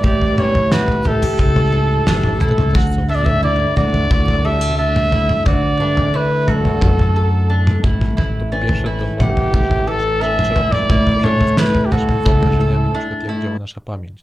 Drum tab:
SD |----o-------o---|----------------|----------------|----------------|
T2 |--o----------o-o|------o------o-o|------o------o-o|------o------o-o|
FT |oo-o-ooooo--o-o-|o--o--oooo----o-|o--o--oooo----o-|o--o--oooo----o-|
BD |o-------o-------|o-------o-------|o-------o-----o-|--------o-------|

SD |----o-----------|
T2 |--o-------------|
FT |oo-o-ooooo------|
BD |o-------o-------|